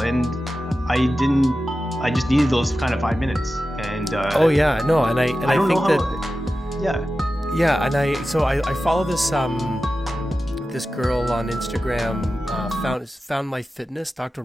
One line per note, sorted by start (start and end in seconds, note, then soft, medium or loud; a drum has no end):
0.00 0.49 D2 loud
0.00 7.15 E3 medium
0.00 3.32 A3 medium
0.00 10.99 B3 medium
0.00 3.32 D4 medium
0.00 3.32 E4 medium
0.00 5.23 F#4 medium
0.00 3.32 B4 medium
0.00 7.16 F#5 medium
0.00 0.92 D6 loud
0.00 closed hi-hat medium
0.24 closed hi-hat medium
0.47 0.61 C#2 loud
0.47 clap loud
0.47 closed hi-hat medium
0.59 0.71 D2 loud
0.71 2.11 D2 loud
0.71 kick loud
0.71 closed hi-hat medium
0.96 1.18 C#6 medium
0.96 closed hi-hat medium
1.19 1.42 B5 medium
1.44 closed hi-hat medium
1.68 2.13 A5 medium
1.91 closed hi-hat medium
2.15 2.62 D2 loud
2.15 2.38 D6 medium
2.15 kick medium
2.15 closed hi-hat medium
2.40 clap loud
2.40 closed hi-hat medium
2.63 3.09 D2 loud
2.63 kick loud
2.63 closed hi-hat medium
2.71 closed hi-hat soft
2.79 closed hi-hat soft
2.88 closed hi-hat medium
3.11 3.35 D2 loud
3.11 kick medium
3.35 4.51 E1 loud
3.35 7.16 G#3 medium
3.35 7.16 D#4 medium
3.35 7.16 G#4 medium
3.35 4.75 E6 loud
3.35 kick loud
3.35 closed hi-hat medium
3.83 closed hi-hat medium
4.07 closed hi-hat medium
4.32 clap loud
4.32 closed hi-hat medium
4.55 5.95 E1 loud
4.55 kick loud
4.55 closed hi-hat medium
4.79 5.02 D#6 medium
4.79 closed hi-hat medium
5.03 5.26 C#6 medium
5.28 7.18 G#4 loud
5.28 closed hi-hat medium
5.51 5.97 B5 medium
5.75 closed hi-hat medium
5.99 6.46 E1 loud
5.99 6.22 C#6 medium
5.99 kick medium
5.99 closed hi-hat medium
6.24 clap loud
6.24 closed hi-hat medium
6.47 6.94 E1 loud
6.47 kick loud
6.47 closed hi-hat medium
6.72 closed hi-hat medium
6.95 7.19 E1 loud
7.19 8.17 A1 loud
7.19 11.00 C#3 medium
7.19 11.00 G#3 medium
7.19 11.00 A3 medium
7.19 11.00 C#4 medium
7.19 11.00 E4 medium
7.19 11.00 B4 medium
7.19 8.59 D#6 loud
7.19 11.00 G#6 medium
7.19 kick loud
7.19 closed hi-hat medium
7.67 closed hi-hat medium
7.91 closed hi-hat medium
8.15 8.29 G#1 medium
8.15 clap loud
8.15 closed hi-hat medium
8.27 8.39 A1 loud
8.39 9.79 A1 loud
8.39 kick loud
8.39 closed hi-hat medium
8.64 8.86 C#6 medium
8.64 closed hi-hat medium
8.87 9.10 B5 medium
9.12 closed hi-hat medium
9.36 9.81 A5 medium
9.60 closed hi-hat medium
9.83 10.30 A1 loud
9.83 10.06 C#6 medium
9.83 kick medium
9.83 closed hi-hat medium
10.08 clap loud
10.08 closed hi-hat medium
10.31 10.54 A1 medium
10.31 kick loud
10.31 closed hi-hat soft
10.40 closed hi-hat soft
10.47 closed hi-hat soft
11.03 11.73 E1 loud
11.03 12.94 E3 medium
11.03 12.94 F#3 medium
11.03 12.94 G#3 medium
11.03 12.94 B3 medium
11.03 12.94 D#4 medium
11.03 12.94 D#4 loud
11.03 12.94 G#4 medium
11.03 12.94 F#5 medium
11.03 12.44 E6 loud
11.03 kick loud
11.03 closed hi-hat medium
11.27 closed hi-hat medium
11.51 closed hi-hat medium
11.75 12.22 E1 loud
11.75 kick medium
11.75 cross-stick medium
11.75 closed hi-hat medium
12.00 clap loud
12.00 closed hi-hat medium
12.23 12.94 E1 loud
12.23 kick loud
12.23 closed hi-hat medium
12.48 12.70 D#6 medium
12.48 closed hi-hat medium
12.71 12.94 C#6 medium
12.71 closed hi-hat medium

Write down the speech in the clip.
And I didn't. I just needed those kind of five minutes. And uh, oh yeah, no, and I and I, I don't know how. That, yeah. Yeah, and I so I, I follow this um this girl on Instagram uh, found found my fitness, Dr.